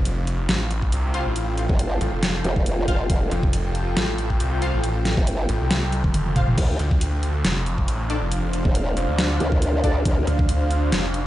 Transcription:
Already playing: F1 D4 F4 A4 C5 F5 G5
0.05 closed hi-hat
0.27 closed hi-hat
0.49 A1, snare, closed hi-hat
0.71 closed hi-hat
0.82 kick
0.92 C2, closed hi-hat
1.14 F4 C5 F5, closed hi-hat
1.26 A1
1.36 closed hi-hat
1.58 closed hi-hat
1.69 G1, kick
1.79 closed hi-hat
2.01 A1, closed hi-hat
2.13 F1
2.23 snare, closed hi-hat
2.44 F1, closed hi-hat
2.56 kick
2.66 closed hi-hat
2.88 F1 F4 C5 F5, kick, closed hi-hat
3.10 F1, kick, closed hi-hat
3.31 F1, closed hi-hat
3.43 kick
3.53 closed hi-hat
3.75 closed hi-hat
3.97 A1, snare, closed hi-hat
4.18 closed hi-hat
4.30 kick
4.40 C2, closed hi-hat
4.62 F4 C5 F5, closed hi-hat
4.74 A1
4.84 closed hi-hat
5.05 snare, closed hi-hat
5.17 G1, kick
5.27 closed hi-hat
5.49 A1, closed hi-hat
5.61 C2
5.71 snare, closed hi-hat, high tom
5.82 high tom
5.92 closed hi-hat
6.04 F1, kick, mid tom
6.14 closed hi-hat, mid tom
6.26 mid tom
6.36 F4 C5 F5, kick, closed hi-hat, mid tom
6.48 mid tom
6.58 D2 D4, kick, closed hi-hat, crash
6.77 D2 C5, closed hi-hat
6.90 F5, kick
7.01 closed hi-hat
7.23 closed hi-hat
7.45 F1, snare, closed hi-hat
7.66 closed hi-hat
7.78 kick
7.88 A1, closed hi-hat
8.10 D4 A4 D5, closed hi-hat
8.22 F1
8.32 closed hi-hat
8.53 closed hi-hat
8.65 E1, kick
8.75 closed hi-hat
8.97 F1, closed hi-hat
9.09 D2
9.19 snare, closed hi-hat
9.40 D2, closed hi-hat
9.52 kick
9.62 closed hi-hat
9.84 D2 D4 A4 D5, kick, closed hi-hat
10.05 D2, kick, closed hi-hat
10.27 D2, closed hi-hat
10.39 kick
10.49 closed hi-hat
10.71 closed hi-hat
10.92 F1, snare, closed hi-hat
11.14 closed hi-hat

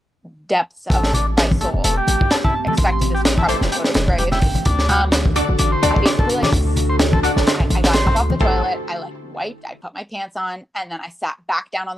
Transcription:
0.90 A1 A3 C4 G4, kick, closed hi-hat
1.03 snare
1.14 D4, closed hi-hat, low conga
1.37 snare, closed hi-hat
1.51 kick, high conga
1.61 A3, closed hi-hat
1.74 E1
1.84 E1 A3, closed hi-hat
1.98 G4
2.07 A1, closed hi-hat, high conga
2.21 kick
2.31 A4, snare, closed hi-hat
2.44 E4 A5, kick, low conga
2.55 A5
2.67 A3, high conga, low conga
2.77 A1 C6, kick, closed hi-hat
2.92 C6
3.01 closed hi-hat, low conga
3.15 G4
3.25 snare, closed hi-hat
3.38 E4 A5, kick, high conga
3.48 D4 E4 G4 A4 C5, closed hi-hat
3.61 E1, snare
3.72 G4, closed hi-hat
3.84 snare
3.94 E1, snare, closed hi-hat, high conga
4.08 kick
4.18 G3, closed hi-hat
4.31 E4 G5, snare, low conga
4.41 A1, kick, open hi-hat
4.55 closed hi-hat, high conga, low conga
4.65 D2 D3 D4 F#4 A4, kick, closed hi-hat
4.79 snare
4.89 F#4, closed hi-hat, low conga
5.12 snare, closed hi-hat
5.25 kick, high conga
5.36 D4 F#4 A4 D5, closed hi-hat
5.49 A1
5.59 A1 D4, closed hi-hat
5.72 C5
5.83 D2 D4 F#4 A4 D5, closed hi-hat, high conga
5.96 kick
6.06 D5, snare, closed hi-hat
6.19 A4, kick, low conga
6.29 closed hi-hat
6.43 D4, snare, high conga, low conga
6.53 D2, kick, closed hi-hat
6.76 closed hi-hat, low conga
6.90 C5
6.99 snare, closed hi-hat
7.12 A4, kick, high conga
7.23 D4 F#4 A4 D5, closed hi-hat
7.36 A1, snare
7.47 C5, snare, closed hi-hat
7.60 kick
7.69 A1, closed hi-hat, high conga
7.84 snare, closed hi-hat
7.93 C5, snare, closed hi-hat
8.06 C4, kick, low conga
8.16 D2, closed hi-hat
8.30 high conga, low conga
8.40 A1 A3 E4 G4 A4 C5, kick

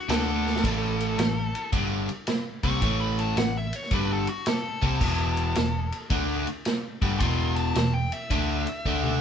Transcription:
0.08 D2 D3 A3 D4 A4, snare, ride
0.47 snare
0.56 snare
0.63 A1 A2 E3 A3, kick, crash, ride
1.00 ride
1.18 A1 A2 E3, snare, ride
1.55 ride
1.72 G1 G2 D3 G3, kick, ride
2.09 ride
2.27 snare, ride
2.63 C2 C3 G3 C4 C#6, kick, snare, ride
2.82 A1 A2 E3 A3, kick, ride
3.01 B5
3.18 A5, ride
3.37 A1 A2 E3 F#5, snare, ride
3.57 E5
3.73 C#5, ride
3.83 snare
3.91 G1 G2 D3 G3 B4, kick, ride
4.13 A4
4.27 F#4, ride
4.46 A4, snare, ride
4.82 C2 C3 G3 C4, kick, ride
5.01 E1 E2 B2 E3, kick, crash
5.37 ride
5.55 E1 E2 B2, snare, ride
5.92 ride
6.10 D2 D3 A3 D4, kick, ride
6.47 ride
6.65 snare, ride
7.02 G1 G2 D3 G3, kick, ride
7.20 E1 E2 B2 E3 C6, kick, ride
7.56 A5, ride
7.75 E1 E2 B2, snare, ride
7.94 G5
8.12 E5, ride
8.30 D2 D3 A3 D4, kick, ride
8.67 ride
8.85 D2 D3 A3 D4, kick
9.03 mid tom

